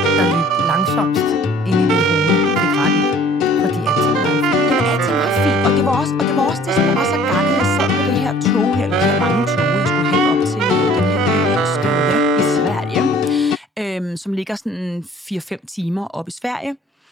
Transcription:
Already playing: G2
0.03 D3 G3 B3 G4 A#4
0.20 B3 G4
0.31 B2 D5
0.50 D5
0.59 C3
0.88 D3
1.15 D3 A3 C4 F#4
1.33 C4 F#4
1.43 A2
1.71 D3 A3 C4 F#4
1.89 C4 F#4 A#4
2.00 G2
2.27 D3 G3 B3 G4
2.45 B3 G4
2.56 D3 F4
2.73 G4
2.83 D3 G3 B3 G4
3.02 B3 G4
3.12 D3
3.40 D3 A3 C4 F#4
3.59 C4 F#4
3.69 A2
3.87 D5
3.96 D3 A3 C4 F#4
4.14 C4 F#4 C5
4.24 D3 A#4
4.43 F4
4.52 D3 A3 C4 D4 F#4
4.69 C4 F#4
4.79 B2 A#3
4.98 F3
5.08 A2 D3
5.26 G3
5.36 G2
5.64 D3 G3 B3 G4
5.82 B3 G4
5.93 D3
6.20 D3 G3 B3 G4
6.38 B3 G4
6.48 C3
6.67 G3
6.76 E3 G3 C4 E4
6.94 A#3 C4 E4
7.04 G2
7.23 C4
7.32 E3 G3 C4 D4 E4
7.50 C4 E4
7.60 G2 F4
7.79 G4
7.88 D3 G3 B3 G4
8.06 B3 G4
8.16 D3
8.45 D3 G3 B3 G4
8.63 B3 G4
8.73 G2
8.91 G3
9.01 D3 G3 B3 G4
9.19 A#3 B3 G4
9.30 B2
9.46 D4
9.57 C3 D4
9.86 D3 F4
10.04 F4
10.12 D3 A3 C4 F#4
10.42 A2
10.60 B4
10.69 D3 A3 C4 F#4 A4
10.87 C4 E4 F#4
10.97 G2 D4
11.17 B3
11.26 D3 G3 A3 B3 G4
11.44 G3 B3 G4
11.54 B2 E3
11.74 D3
11.83 C3 D3
12.11 D3
12.38 D3 A3 C4 F#4
12.57 C4 F#4
12.67 A2
12.95 D3 A3 C4 F#4
13.13 C4 F#4
13.22 D3
13.51 D3 A3 C4 F#4

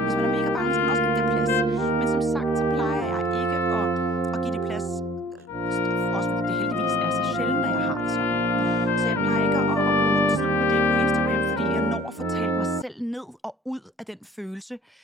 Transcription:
Already playing: C2 A#3 D#4 G4
0.57 D2 A#3 F4
1.47 C5
1.77 D#2 A#3 D#4 G4 A#4
2.39 A#3 D#4 G4
2.70 D4
3.01 F2 F3 C4 F4 A4
3.64 C4
4.57 G4
4.89 F4
5.50 A#1 F3 D4 F4 A#4
6.42 F5
6.72 A1 F3 C4 F4 D#5
7.33 F3 C4 F4 F5
7.64 D#4
7.94 A#1 F3 A#3 D4 F4
8.86 C5
9.15 G1 G3 A#3 D4 A#4
9.75 G3 A#3 D4 D5
10.36 D#2 G3 A#3 C4 G4
11.27 C5
11.57 E2 G3 A#3 C#4 A#4
12.18 F2 F3 C4 D#4 A4

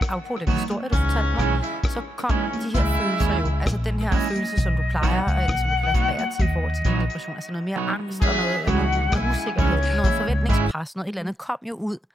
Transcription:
Already playing: F#5
0.01 kick, cross-stick, closed hi-hat
0.47 F#3 B3 D#4 F#4, kick, open hi-hat, high conga, low conga
0.71 muted clean electric guitar stroke, closed hi-hat, high conga
0.92 C#2 G#2 E3 C#4, kick, closed hi-hat, low conga
1.38 B1 G#3 C#4 E4 G#4, kick, cross-stick, closed hi-hat, low conga
1.62 C#3 G#3 E4, closed hi-hat
1.84 G#2 E3 C#4, kick, cross-stick, closed hi-hat
2.29 G#2 E3 G#3 C#4 E4 G#4, kick, closed hi-hat, high conga
2.53 closed hi-hat, high conga
2.74 C#2 C#3 G#3 E4, kick, closed hi-hat, high conga, low conga
3.20 D#2 G#3 C#4 E4 G#4, kick, closed hi-hat
3.44 C#2, closed hi-hat
3.66 A#1, kick, cross-stick, closed hi-hat
4.10 G#3 C#4 E4 G#4 D#5, kick, open hi-hat, high conga, low conga
4.36 closed hi-hat, high conga
4.58 B1, kick, closed hi-hat, low conga
5.02 F#3 B3 D#4 F#4 F#5, kick, cross-stick, closed hi-hat, low conga
5.27 C#2, closed hi-hat
5.48 B1, kick, cross-stick, closed hi-hat, high conga
5.94 F#3 B3 D#4 F#4, kick, closed hi-hat, high conga
6.18 closed hi-hat, high conga
6.39 D#2 D#5, kick, closed hi-hat, high conga, low conga
6.84 A#1 F#3 B3 D#4 F#4, kick, closed hi-hat
7.10 closed hi-hat
7.76 F#3 B3 D#4 F#4
7.99 muted clean electric guitar stroke
8.21 E3 C#4 G#4 E5, kick, crash, low conga
8.66 C#2 F#3 G#3 C#4 D#4 E4 F#4 G#4 F#5, kick, cross-stick, closed hi-hat, low conga
8.92 closed hi-hat
9.12 B1 C#3 G#3 E4 G#5, kick, cross-stick, closed hi-hat, high conga
9.57 C#2 G#2 E3 G#3 C#4 E4 G#4 C#5, kick, closed hi-hat
9.83 closed hi-hat
10.04 C#3 G#3 E4, kick, closed hi-hat, high conga, low conga
10.28 C#2
10.49 G#1 C#3 G#3 C#4 E4 G#4, kick, closed hi-hat

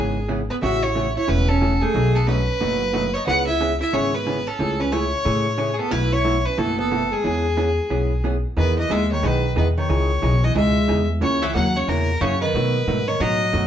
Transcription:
Already playing: G#1 C#3 E3 G#3 B3 C#4 G#4
0.28 C#3 E3 B3 C#4 G#4
0.50 B3 B4
0.62 A1 C#3 E3 A3 C#4 F#4 E5
0.83 E4 C#5
0.95 C#3 E3 A3 C#4 F#4
1.17 E4 C#5
1.28 E1 C#3 E3 A3 C#4 F#4 B4
1.49 C#4 A4
1.61 C#3 E3 A3 C#4 F#4
1.81 A3 G#4
1.94 B1 B2 F#3 A3 D#4 F#4
2.15 B3 A4
2.27 B2 F#3 A3 C#4 D#4 F#4 B4
2.61 F#1 B2 F#3 A3 D#4 F#4
2.93 B2 F#3 A3 D#4 F#4
3.14 D#4 C#5
3.27 C#2 C#3 E3 B3 C#4 G#4 B4 F#5
3.47 E4 E5
3.60 C#3 E3 B3 C#4 G#4
3.80 E4 E5
3.93 G#1 C#3 E3 B3 C#4 G#4 C#5
4.13 B3 B4
4.26 C#3 E3 B3 C#4 G#4
4.47 C#4 A4
4.59 C#2 C#3 E3 A3 C#4 G#4
4.80 C#4 B4
4.92 C#3 E3 A3 C#4 E4 G#4 C#5
5.25 A2 C#3 E3 A3 C#4 G#4
5.58 C#3 E3 A3 C#4 G#4
5.74 B3 G#4
5.79 B3 A4
5.91 B1 B2 E3 A3 E4 F#4 B4
6.12 E4 C#5
6.24 B2 E3 A3 E4 F#4
6.45 C#4 B4
6.58 F#1 B2 E3 A3 B3 E4 F#4 A4
6.79 B3 A4
6.91 B2 E3 A3 E4 F#4
7.11 G#3 G#4
7.24 E2 E3 B3 C#4 G#4
7.57 E3 B3 C#4 G#4
7.90 B1 E3 B3 C#4 G#4
8.24 E3 B3 C#4 G#4
8.56 E2 D#3 E3 B3 D#4 G#4 B4
8.79 E3 D#5
8.89 D#2 E3 G#3 B3 D#4 G#4 E5
9.12 D#3 C#5
9.23 B1 D#3 E3 B3 D#4 G#4 B4
9.56 E2 D#3 E3 B3 D#4 G#4 B4
9.78 D#3 C#5
9.89 C#2 C#3 E3 D#4 G#4
10.22 B1 C#3 E3 D#4 G#4
10.44 E3 D#5
10.55 C#2 C#3 E3 G#3 D#4 G#4 E5
10.88 E2 C#3 E3 D#4 G#4
11.21 C#2 C#3 E3 A#3 C#4 F#4 C#5
11.42 E3 E5
11.54 D#2 C#3 E3 F#3 A#3 C#4 F#4 F#5
11.75 C#3 C#5
11.87 E2 A#2 C#3 E3 A#3 C#4 F#4 A#4
12.21 F#2 C#3 E3 A#3 C#4 F#4 C#5
12.41 D#3 B4
12.54 B2 F#3 A3 D#4 F#4
12.87 G#2 B2 F#3 A3 D#4 F#4
13.08 D#3 C#5
13.20 A2 B2 F#3 A3 D#4 F#4 D#5
13.53 F#2 B2 F#3 A3 D#4 F#4

